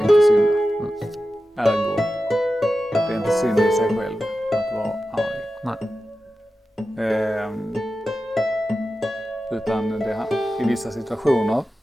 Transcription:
0.04 0.62 E3 medium
0.04 0.36 E4 medium
0.09 1.35 G#4 loud
0.37 3.85 E4 medium
1.01 1.59 E3 medium
1.65 1.97 C#5 loud
1.97 2.55 E3 medium
1.97 2.29 E5 loud
2.30 2.62 B4 loud
2.62 2.94 C#5 medium
2.92 3.24 E3 medium
2.92 3.26 E5 loud
3.24 3.56 F#3 medium
3.24 3.57 B4 medium
3.56 3.89 G#3 medium
3.56 3.88 A4 loud
3.89 4.47 A3 medium
3.89 4.20 A4 soft
4.21 4.53 C5 medium
4.52 5.81 E5 medium
4.85 5.42 A3 medium
5.17 6.45 C#5 medium
5.81 6.39 A3 medium
6.78 7.35 A3 medium
7.10 7.75 A4 soft
7.75 8.32 A3 medium
7.75 8.06 A4 medium
8.06 8.38 C5 medium
8.37 9.65 E5 medium
8.69 9.27 A3 medium
9.02 9.66 C#5 medium
9.67 10.24 A3 medium
9.67 11.26 A4 medium
10.01 11.54 E5 soft
10.31 11.54 G4 medium
10.64 11.21 A3 medium
11.27 11.54 A4 medium

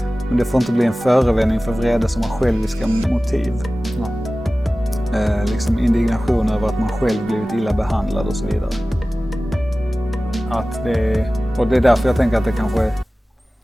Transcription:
0.00 0.57 G1 loud
0.00 1.40 D3 medium
0.00 3.00 G3 medium
0.00 3.01 B3 medium
0.00 1.40 F#4 medium
0.00 1.38 B4 medium
0.00 3.01 B4 medium
0.00 0.18 F#5 loud
0.20 closed hi-hat medium
0.40 closed hi-hat medium
0.60 snare loud
0.60 closed hi-hat medium
0.81 1.00 A5 medium
0.81 closed hi-hat medium
1.01 1.20 G5 medium
1.01 closed hi-hat medium
1.21 1.41 G1 loud
1.21 1.41 F#5 medium
1.21 kick loud
1.21 closed hi-hat medium
1.41 2.00 E1 loud
1.41 3.02 D3 medium
1.41 3.02 E4 medium
1.41 3.02 D5 loud
1.41 1.80 E5 loud
1.41 kick loud
1.41 closed hi-hat medium
1.62 closed hi-hat medium
1.82 closed hi-hat medium
2.02 2.41 E1 loud
2.02 kick medium
2.02 closed hi-hat medium
2.22 snare loud
2.22 closed hi-hat medium
2.22 reverse cymbal medium
2.43 3.01 E1 loud
2.43 kick medium
2.43 closed hi-hat medium
2.63 closed hi-hat medium
2.84 closed hi-hat medium
3.04 4.42 B1 loud
3.04 4.64 D3 medium
3.04 4.64 F#3 medium
3.04 6.25 A3 medium
3.04 4.64 A3 medium
3.04 7.86 B3 medium
3.04 4.64 D4 medium
3.04 6.25 F#4 medium
3.04 4.64 B4 medium
3.04 3.42 D5 loud
3.04 kick loud
3.04 closed hi-hat medium
3.24 closed hi-hat medium
3.44 closed hi-hat medium
3.64 cross-stick loud
3.64 closed hi-hat medium
3.84 snare loud
3.84 closed hi-hat medium
4.05 4.24 F#5 medium
4.05 closed hi-hat medium
4.25 4.45 E5 medium
4.25 closed hi-hat medium
4.45 4.65 B1 loud
4.45 4.65 D5 medium
4.45 kick loud
4.45 closed hi-hat medium
4.66 5.24 A1 loud
4.66 6.27 C#3 medium
4.66 6.26 G3 medium
4.66 9.48 G3 medium
4.66 6.26 C#4 medium
4.66 7.87 F#4 medium
4.66 7.87 B4 medium
4.66 5.04 E5 loud
4.66 kick loud
4.66 closed hi-hat medium
4.86 closed hi-hat medium
5.06 closed hi-hat medium
5.26 5.58 A1 loud
5.26 kick loud
5.26 closed hi-hat medium
5.47 snare loud
5.47 closed hi-hat medium
5.57 5.67 C#2 loud
5.67 6.26 A1 loud
5.67 kick loud
5.67 closed hi-hat medium
5.87 closed hi-hat medium
6.08 cross-stick medium
6.08 closed hi-hat medium
6.28 7.06 G1 loud
6.28 11.11 D3 medium
6.28 9.49 G3 medium
6.28 7.89 F#4 medium
6.28 6.66 F#5 loud
6.28 kick loud
6.28 closed hi-hat medium
6.48 closed hi-hat medium
6.68 closed hi-hat medium
6.89 cross-stick loud
6.89 closed hi-hat medium
7.09 snare loud
7.09 closed hi-hat medium
7.29 7.49 A5 medium
7.29 closed hi-hat medium
7.49 7.69 G5 medium
7.49 closed hi-hat medium
7.70 7.89 G1 loud
7.70 7.89 F#5 medium
7.70 kick loud
7.70 closed hi-hat medium
7.90 8.49 E1 loud
7.90 9.51 E3 medium
7.90 13.03 B3 medium
7.90 9.51 E4 medium
7.90 9.51 D5 loud
7.90 8.28 E5 loud
7.90 kick loud
7.90 closed hi-hat medium
8.10 closed hi-hat medium
8.31 closed hi-hat medium
8.51 8.90 E1 loud
8.51 kick loud
8.51 closed hi-hat medium
8.71 snare loud
8.71 closed hi-hat medium
8.92 9.50 E1 loud
8.92 kick loud
8.92 closed hi-hat medium
9.02 cross-stick medium
9.12 closed hi-hat medium
9.32 cross-stick medium
9.32 closed hi-hat medium
9.52 10.90 B1 loud
9.52 11.13 F#3 medium
9.52 11.13 A3 medium
9.52 12.73 A3 medium
9.52 11.13 D4 medium
9.52 11.13 F#4 medium
9.52 13.03 B4 medium
9.52 9.91 D5 loud
9.52 kick loud
9.52 closed hi-hat medium
9.72 closed hi-hat medium
9.93 closed hi-hat medium
10.13 cross-stick loud
10.13 closed hi-hat medium
10.33 snare loud
10.33 closed hi-hat medium
10.54 10.73 F#5 medium
10.54 closed hi-hat medium
10.74 10.93 E5 medium
10.74 closed hi-hat medium
10.94 11.14 B1 loud
10.94 11.13 D5 medium
10.94 kick loud
10.94 closed hi-hat medium
11.14 11.73 A1 loud
11.14 12.75 C#3 medium
11.14 13.03 G3 medium
11.14 12.75 C#4 medium
11.14 13.03 F#4 medium
11.14 11.53 E5 loud
11.14 kick loud
11.14 closed hi-hat medium
11.35 closed hi-hat medium
11.55 closed hi-hat medium
11.75 12.07 A1 loud
11.75 kick medium
11.75 closed hi-hat medium
11.95 snare loud
11.95 closed hi-hat medium
12.06 12.15 C#2 loud
12.16 12.74 A1 loud
12.16 kick loud
12.16 closed hi-hat medium
12.36 closed hi-hat medium
12.56 cross-stick medium
12.56 closed hi-hat medium
12.77 13.03 G1 loud
12.77 13.03 D3 medium
12.77 13.03 F#5 loud
12.77 kick loud
12.77 closed hi-hat medium
12.97 closed hi-hat medium

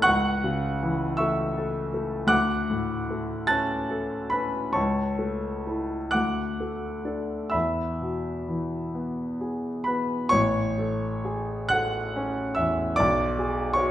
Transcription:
0.02 2.29 C#2 medium
0.02 1.15 F#5 medium
0.02 1.15 C#6 medium
0.02 1.18 F#6 loud
0.44 1.05 C#3 soft
0.83 1.43 E3 medium
1.17 1.80 A3 soft
1.17 2.27 E5 medium
1.17 2.28 C#6 medium
1.17 2.31 E6 medium
1.57 2.17 A4 soft
1.94 2.32 A3 medium
2.27 4.69 D2 medium
2.27 3.45 F#5 medium
2.27 3.45 D6 medium
2.27 3.46 F#6 loud
2.70 3.34 A2 soft
3.10 3.75 A3 soft
3.47 4.16 C#4 medium
3.47 4.28 A5 medium
3.47 4.28 F#6 medium
3.47 4.32 A6 medium
3.90 4.58 A4 soft
4.30 4.75 C#4 soft
4.30 4.72 B4 medium
4.30 4.74 B5 medium
4.73 6.12 C#2 medium
4.73 6.11 C#5 medium
4.73 6.11 A5 medium
4.73 6.15 C#6 medium
5.19 5.96 A3 soft
5.67 6.12 E4 soft
5.67 6.12 A4 soft
6.11 7.50 D2 medium
6.11 7.48 F#5 medium
6.11 7.48 D6 medium
6.11 7.52 F#6 medium
6.60 7.35 A3 soft
7.05 7.49 D4 soft
7.05 7.49 A4 soft
7.50 10.28 E2 soft
7.50 9.81 E5 medium
7.50 9.82 B5 medium
7.50 9.85 E6 medium
8.02 8.76 B2 soft
8.49 9.22 E3 soft
8.95 9.69 B3 soft
9.41 10.15 G#4 soft
9.84 10.33 B3 soft
9.84 10.29 B4 medium
9.84 10.31 B5 medium
10.29 12.93 A1 medium
10.29 11.67 C#5 medium
10.29 11.70 C#6 loud
10.78 11.53 A4 soft
11.25 11.71 G#4 soft
11.69 12.40 A4 medium
11.69 12.52 F#5 medium
11.69 12.55 F#6 loud
12.16 12.82 C#4 medium
12.55 12.98 E2 soft
12.55 12.94 E5 medium
12.55 12.96 E6 medium
12.96 13.91 B1 medium
12.96 13.73 D5 medium
12.96 13.77 D6 loud
13.39 13.91 G#4 soft
13.74 13.91 C#5 medium
13.74 13.91 C#6 medium
13.78 13.91 F#4 soft

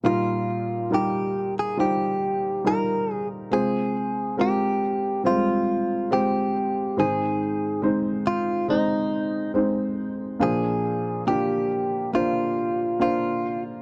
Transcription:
0.04 1.31 A#2 soft
0.04 0.87 G3 medium
0.04 0.87 D#4 soft
0.04 0.87 F4 soft
0.04 0.94 F4 medium
0.04 0.87 A#4 medium
0.91 1.74 G3 medium
0.91 1.74 D#4 soft
0.91 1.74 F4 soft
0.91 1.54 G4 medium
0.91 1.74 A#4 medium
1.59 1.78 G#4 medium
1.77 2.60 G3 medium
1.77 2.61 D#4 soft
1.77 2.61 F4 soft
1.77 2.67 G4 medium
1.77 2.61 C5 medium
2.64 3.47 G3 medium
2.64 3.48 D#4 medium
2.64 3.48 F4 soft
2.64 3.48 A#4 medium
2.64 3.12 A#4 medium
3.12 3.27 G#4 medium
3.51 4.78 C3 soft
3.51 4.34 G#3 medium
3.51 4.34 C4 soft
3.51 4.34 F4 soft
3.51 4.35 G#4 medium
3.51 4.34 C5 medium
4.37 5.20 G#3 medium
4.37 5.20 C4 medium
4.37 5.20 F4 medium
4.37 5.22 G4 medium
4.37 5.20 A#4 medium
5.24 5.31 G3 soft
5.24 6.07 C4 medium
5.24 6.07 F4 soft
5.24 6.13 F4 medium
5.24 6.07 C5 medium
5.30 6.09 G#3 medium
6.11 6.93 G#3 medium
6.11 6.93 C4 medium
6.11 6.93 F4 medium
6.11 6.99 G4 medium
6.11 6.93 C5 medium
6.97 8.22 G#2 soft
6.97 8.22 D#3 medium
6.97 7.79 G#3 medium
6.97 7.79 C4 medium
6.97 7.79 D#4 soft
6.97 7.80 G#4 medium
6.97 7.79 C5 medium
7.82 8.64 G#3 medium
7.82 8.64 C4 medium
7.82 8.65 D#4 medium
7.82 8.65 C5 medium
8.27 8.66 F4 medium
8.68 9.50 G#3 medium
8.68 9.50 C4 medium
8.68 9.51 D#4 medium
8.68 9.51 C5 medium
9.54 10.36 G#3 medium
9.54 10.36 C4 medium
9.54 10.36 D#4 medium
9.54 10.37 C5 medium
10.40 11.66 A#2 soft
10.40 11.66 F3 medium
10.40 11.22 A#3 medium
10.40 11.22 D4 medium
10.40 11.22 F4 medium
10.40 11.24 G#4 medium
10.40 11.23 C5 medium
11.27 12.09 A#3 medium
11.27 12.09 D4 medium
11.27 12.09 F4 medium
11.27 12.10 G4 medium
12.13 12.96 A#3 medium
12.13 12.96 D4 medium
12.13 12.97 F4 medium
12.13 13.01 F4 medium
12.13 12.97 C5 medium
13.00 13.81 A#3 medium
13.00 13.81 D4 soft
13.00 13.81 F4 soft
13.00 13.63 F4 medium
13.00 13.81 C5 medium

